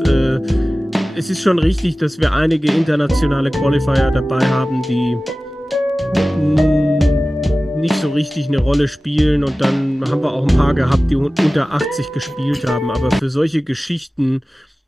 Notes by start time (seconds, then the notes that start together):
Already playing: E4
0.03 A2 G3, kick, closed hi-hat
0.07 C4 B4
0.46 A2 G3, kick, closed hi-hat
0.51 C4 F#4
0.93 snare, closed hi-hat
1.36 closed hi-hat
1.63 kick
1.78 closed hi-hat
2.23 kick, closed hi-hat
2.51 closed hi-hat
2.67 snare, closed hi-hat
3.07 C3 B3 B4, kick, closed hi-hat
3.12 D4 D#4
3.21 E4
3.53 C2 A4, closed hi-hat
3.94 C3 B3 G4, kick, closed hi-hat
3.99 D4 E4
4.40 A4, snare, closed hi-hat
4.84 closed hi-hat
5.26 B4, closed hi-hat
5.71 C#5, closed hi-hat
5.99 B1, closed hi-hat
6.12 F#1 F#3 C#4, closed hi-hat
6.16 E4 A#4, snare
6.55 D#2 F#3 C#4 D#5, kick, closed hi-hat
6.60 E4 A#4
6.98 D2 D3 D4 D5, kick, closed hi-hat
7.03 F#4 A4
7.42 D3 D4, kick, closed hi-hat
7.47 F#4 A4
7.88 snare, closed hi-hat
8.31 closed hi-hat
8.58 kick
8.74 closed hi-hat
9.18 D2, kick, closed hi-hat
9.47 snare, closed hi-hat
9.62 snare, closed hi-hat
10.03 D3 D4, closed hi-hat
10.08 F#4 B4
10.46 E2 E3 D4, kick, closed hi-hat
10.51 F#4 G4
10.92 kick, closed hi-hat
11.37 snare, closed hi-hat
11.79 B4, closed hi-hat
12.22 closed hi-hat
12.67 A4, closed hi-hat
12.95 D2, closed hi-hat
13.11 B1, snare, closed hi-hat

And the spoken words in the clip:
Äh, es ist schon richtig, dass wir einige internationale Qualifier dabei haben, die mh, mm, nicht so richtig eine Rolle spielen und dann haben wir auch ein paar gehabt, die unter 80 gespielt haben. Aber für solche Geschichten